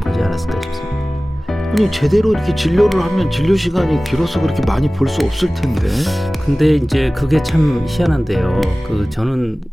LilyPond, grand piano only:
\new Staff \with { instrumentName = "Grand piano" } { \time 4/4 \key b \minor \tempo 4 = 105 <b e' g' b'>8 r16 <b e' g' b'>4~ <b e' g' b'>16 r8 <b e' g' d''>4 r8 | <b d' fis' b'>8 r16 <b d' fis' b'>4~ <b d' fis' b'>16 r8 <b d' fis' a'>4 <cis' e' fis' a'>8~ | <cis' e' fis' a'>8 r16 <cis' e' fis' a'>4~ <cis' e' fis' a'>16 r8 <cis' e' fis' b'>4 r8 | <b d' fis' b'>8 r16 <b d' fis' b'>4~ <b d' fis' b'>16 r8 <b d' fis' b'>4 r8 | }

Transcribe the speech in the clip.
보지 않았을까 싶습니다. 아니 제대로 이렇게 진료를 하면 진료 시간이 길어서 그렇게 많이 볼수 없을 텐데. 근데 이제 그게 참 희한한데요. 음. 그 저는